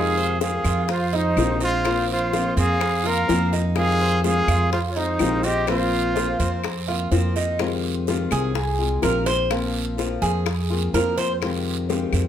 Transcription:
Already playing: F2 C3 D#3 G#3 C4 D#4 F4 G#4 F5
0.17 C5
0.40 C3 D#3 G#3 C4 F4 G#4 F5, high bongo, short guiro
0.64 F2 F4, high bongo, short guiro, claves
0.88 F4 C5, muted nylon-string guitar stroke, high bongo, long guiro
1.13 G#3 C4 D#4 F4 C5, high bongo
1.37 A#1 C3 D#3 G#3 C4 F4, high bongo, low bongo, short guiro, claves
1.60 G#3 C4 F4 C5, high bongo, short guiro
1.85 F3 A#3 C4 F4, high bongo, long guiro, claves
2.11 F4 C5
2.33 F3 A#3 C4 F4, high bongo, short guiro
2.57 F2 C4 G#4 F5, high bongo, short guiro
2.81 muted nylon-string guitar stroke, high bongo, long guiro, claves
3.03 A#3 C4 F4 A#4 F5, high bongo
3.28 F2 F3 A#3 C4 F4, high bongo, low bongo, short guiro
3.52 A#3 C4 D#4 F4, high bongo, short guiro
3.76 C3 D#3 G#3 C4 F4 G#4 F5, high bongo, long guiro, claves
4.01 C5
4.24 C3 D#3 G#3 C4 F4 G#4 F5, high bongo, short guiro
4.48 F2 F4, high bongo, short guiro, claves
4.72 F4 C5, muted nylon-string guitar stroke, high bongo, long guiro
4.88 F4 C#5
4.96 G#3 C4 D#4 F4 C5, high bongo
5.19 A#1 C3 D#3 G#3 C4 F4, high bongo, low bongo, short guiro, claves
5.43 G#3 C4 F4 G4 D#5, high bongo, short guiro
5.67 F3 A#3 C4 F4 C5, high bongo, long guiro, claves
6.15 F3 A#3 C4 F4, high bongo, short guiro
6.39 F2 C4, high bongo, short guiro
6.64 muted nylon-string guitar stroke, high bongo, long guiro, claves
6.88 A#3 C4 F4, high bongo
7.11 F2 F3 A#3 C4 F4, high bongo, low bongo, short guiro
7.36 A#3 C4 D#4 F4, high bongo, short guiro
7.59 C3 D#3 G#3 C4 F4, high bongo, long guiro, claves
8.07 C3 D#3 G#3 C4 F4, high bongo, short guiro
8.31 C2 G#4, high bongo, short guiro, claves
8.54 muted nylon-string guitar stroke, high bongo, long guiro
8.79 G#3 C4 F4, high bongo
9.02 A#1 C3 D#3 G#3 C4 F4 A#4, high bongo, low bongo, short guiro, claves
9.26 G#3 C4 F4 C5, high bongo, short guiro
9.50 F3 A#3 C4 F4, high bongo, long guiro, claves
9.97 F3 A#3 C4 F4, high bongo, short guiro
10.22 F2 G#4, high bongo, short guiro
10.46 muted nylon-string guitar stroke, high bongo, long guiro, claves
10.70 A#3 C4 F4, high bongo
10.93 F2 F3 A#3 C4 F4 A#4, high bongo, low bongo, short guiro
11.17 A#3 C4 F4 C5, high bongo, short guiro
11.41 C3 D#3 G#3 C4 F4, high bongo, long guiro, claves
11.89 C3 D#3 G#3 C4 F4, high bongo, short guiro
12.13 F2, high bongo, short guiro, claves

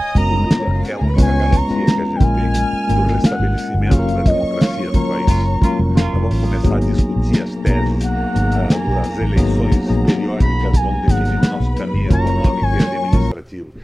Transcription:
Already playing: C#5 D#5 F5 G#5 D#6
0.15 F#1 G#3 B3 C#4 F#4 A#4 C#5 A#5, kick, closed hi-hat, high conga
0.33 high conga
0.50 muted fingered electric bass stroke, snare, closed hi-hat, muted conga
0.58 C#4 C#5
0.67 F#1 D#4 D#5
0.75 F4 F5
0.83 F#4 F#5, closed hi-hat, muted conga
0.92 G#4 G#5
1.01 D2 A#4 A#5
1.08 B4 B5
1.16 C#2 G#3 B3 C#4 F4 B4 C#5 C#6, kick, closed hi-hat, muted conga, low conga
1.22 G#5
1.52 A#5, kick, closed hi-hat, high conga
1.68 G#3 B3 C#4 F4 B4, muted fingered electric bass stroke
1.87 snare, closed hi-hat, muted conga, high conga
2.16 G#3 A#3 G5 G#5 F6
2.20 A#1 C#4 F4 A#4 D#5 G#5, kick, closed hi-hat, high conga, low conga
2.54 closed hi-hat, muted conga, high conga
2.73 muted fingered electric bass stroke
2.87 G#1 G#3 A#3 C#4 F4 A#4, closed hi-hat, high conga
3.07 snare, high conga
3.23 F#5, muted fingered electric bass stroke, snare, closed hi-hat
3.40 G#1
3.58 closed hi-hat, muted conga
3.74 G1
3.86 F#3 A#3 F#5
3.90 F#1 C#4 F4 G#4 C#5 F5 C#6, kick, closed hi-hat, low conga
3.99 A#4
4.09 closed hi-hat
4.26 D#5, kick, closed hi-hat, muted conga, high conga
4.43 muted fingered electric bass stroke
4.61 F5, snare, closed hi-hat, muted conga, high conga
4.92 F#3 A#3 C#4 F4 A#4 A#5, kick, closed hi-hat, muted conga, high conga, low conga
5.27 F#1 A#3 C#4 F4, kick, closed hi-hat, high conga
5.61 F#3 A#3 C#4 F4 A#4, muted fingered electric bass stroke, kick, closed hi-hat, muted conga, high conga
5.79 F1, high conga
5.96 A#3 C#4 F4 A#5, snare, closed hi-hat, muted conga
6.14 F1
6.18 C#6
6.31 A1, open hi-hat
6.43 D#6
6.63 G#1 F#3 A#3 B3 D#4 G#4 G#5 A#5, kick, closed hi-hat
6.81 closed hi-hat
6.89 C#6
6.98 kick, closed hi-hat
7.16 A#1
7.33 snare, closed hi-hat
7.66 B1 F#3 A#3 B3 D#4 G#4 A#5, kick, closed hi-hat
7.85 snare
7.91 C#6
8.01 F#5, closed hi-hat
8.34 G#1 F#3 A#3 B3 D#4 F#4, closed hi-hat
8.43 G#4
8.52 closed hi-hat
8.70 G#5, snare, closed hi-hat
8.87 B1
9.04 G#5, closed hi-hat
9.21 A1
9.36 G#1 F#3 A#3 B3 D#4 G#4, kick, closed hi-hat
9.71 F#5, kick, closed hi-hat
9.86 A#1 F#3 A#3 B3 D#4 G#4
10.07 snare, closed hi-hat
10.40 B1 B5, kick, closed hi-hat
10.59 snare
10.74 G#5, kick, closed hi-hat
11.06 G#1 F#3 A#3 B3 D#4 G#4, kick, closed hi-hat
11.10 F#5
11.25 snare, closed hi-hat
11.41 B4 B5, snare, closed hi-hat
11.60 B1
11.77 closed hi-hat
11.94 G1
12.09 F#1 F#3 A#3 C#4 F4 A#4 C#5 A#5 C#6, kick, closed hi-hat, muted conga, low conga
12.27 closed hi-hat
12.44 kick, closed hi-hat
12.62 G#1 G#5
12.79 snare, closed hi-hat, muted conga, high conga
13.08 F#3 A5, closed hi-hat
13.12 A#1 A#3 C#4 F4 A#4 A#5, kick, high conga, low conga

